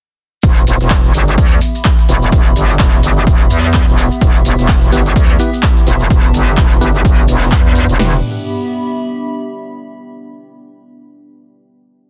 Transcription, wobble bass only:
0.43 E1
0.67 E1
0.81 E1
1.14 G1
1.38 D2
2.09 E1
2.32 E1
2.56 G1
2.80 E1
3.03 G1
3.27 E1
3.50 E2
3.88 E1
4.21 E1
4.45 E1
4.59 E1
4.92 G1
5.16 D2
5.87 E1
6.10 E1
6.34 G1
6.58 E1
6.81 G1
7.05 F#1
7.28 E1
7.52 E2
7.89 E1
7.99 E1

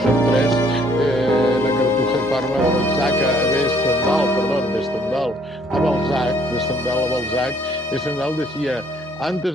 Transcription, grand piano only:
0.04 A#1 A#2 G#3 C4 D4 A#4
0.12 D#4
1.28 G#3 C4 D#4 G#4
2.57 D#2 D#3 F3 D#4 F4 D#5
2.64 G3
4.02 G3 D#4 F4 D#5
5.70 D#2 G3 D#4 F4
5.77 D#5

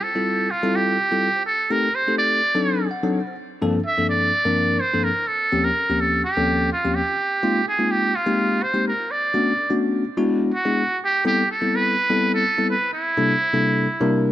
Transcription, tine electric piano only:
0.04 F4 C5
0.15 G3 C4 E4 F4 A4
0.63 G3 C4 E4 F4 A4
1.11 G3 C4 E4 F4 A4
1.35 F4 C5
1.70 A3 C4 D#4 G4 A4
1.95 G4 C5
2.08 A3 C4 D#4 G4 A4
2.55 F#3 C4 D4 D#4 A4
2.91 F#5
3.03 F#3 C4 D4 D#4 A4
3.27 D#4 C5
3.62 G2 F3 A#3 C4 D4 A4
3.86 D4 A4
3.98 G2 F3 A#3 C4 D4 A4
4.45 G2 F3 A#3 C4 D4 A#4
4.94 G2 F3 A#3 C4 D4 A4
5.18 D4 E4
5.52 D#2 F3 A#3 C4 C#4 G4
5.77 C#4 A4
5.90 D#2 F3 A#3 C4 C#4 G4
6.37 D#2 F3 A#3 C4 C#4 A4
6.84 D#2 F3 A#3 C4 C#4 G4
7.08 C#4 F4
7.43 G#3 A#3 C4 D#4 F4
7.67 D#4 G#4
7.79 G#3 A#3 C4 D#4 F4
8.26 G#3 A#3 C4 D#4 G4
8.74 G#3 A#3 C4 D#4 G4
8.98 D#4 F4
9.34 A3 B3 C#4 D4 F#4
9.58 D4 A4
9.70 A3 B3 C#4 D4 F#4
10.17 G#3 B3 D4 E4 F#4
10.65 G#3 B3 D4 E4 G#4
10.91 E4 F#4
11.25 G3 B3 C4 E4 A4
11.49 E4 A4
11.61 G3 B3 C4 E4 A4
12.10 G3 B3 C4 E4 A4
12.58 G3 B3 C4 E4 A4
12.82 E4 C5
13.17 C3 G3 A#3 D4 E4 A4
13.41 E4 C5
13.53 C3 G3 A#3 D4 E4 A4
14.00 C3 G3 A#3 D4 E4 A#4

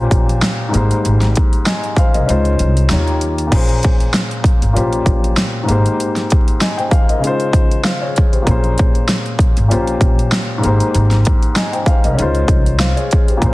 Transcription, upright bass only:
0.12 A#1
0.74 G#1
1.05 G#1
2.15 C2
2.29 C#2
2.60 C2
2.91 D#2
3.52 A#1
4.62 G#1
4.76 A#1
5.06 A#1
5.69 G#1
8.47 A#1
9.57 G#1
9.71 A#1
10.01 A#1
10.64 G#1
10.95 G#1
12.05 C2
12.19 C#2
13.42 A#1

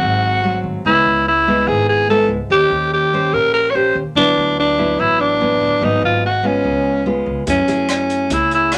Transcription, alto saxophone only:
Already playing: F#4
0.86 E4
1.28 E4
1.67 G#4
1.89 G#4
2.10 A4
2.52 G4
2.94 G4
3.33 A#4
3.54 A#4
3.70 C#5
3.75 C5
4.16 D4
4.59 D4
5.00 E4
5.20 D4
5.84 D#4
6.05 F4
6.26 F#4
6.46 C#4
7.49 C#4
7.90 C#4
8.33 E4
8.54 E4

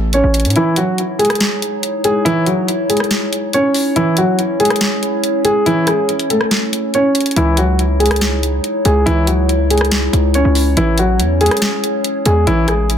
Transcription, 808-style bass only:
Already playing: A1
0.24 A1
0.45 A2
7.36 C#2
8.85 C#2
9.07 C#2
10.13 C#2
10.45 C#2
10.77 A1
11.19 E2
12.26 E2
12.47 A1

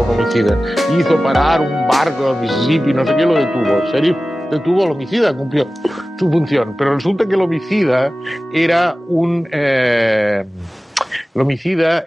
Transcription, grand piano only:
Already playing: F#3 G#3 A#3
0.18 A#3 A#4
0.77 C#4 C#5
1.05 F#3 G#3 A#3 C#4 C#5
1.35 F#4 F#5
2.49 E3 F#3 G#3 B3 B4
3.07 D#4 D#5
3.36 E4 E5
3.65 D#4 D#5

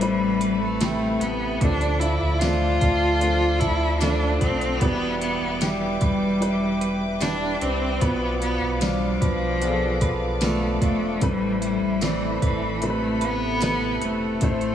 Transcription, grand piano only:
Already playing: C3 E4 B4
0.00 A3 C4 E4 B4
0.82 C3 A3 E4 G4
1.63 A2 F3 A3 D4 A4
2.42 F3 A3 D4 A4
3.22 F3 A3 D4 A4
4.02 F3 A3 D4 A4
4.81 B2 G3 D4 E4 B4
5.60 G3 D4 E4 G4
6.41 G3 D4 E4 B4
7.21 G3 D4 E4 G4
8.01 B2 F3 B3 D4 B4
8.81 F3 B3 D4 F4
9.62 F3 B3 D4 G#4
9.70 A4
10.41 F3 B3 D4 A4
11.22 A3 C4 E4 B4
12.01 A3 C4 E4 D5
12.82 C3 A3 E4 B4
12.90 B4
13.62 C3 A3 E4 B4
14.43 A3 C4 E4 C5

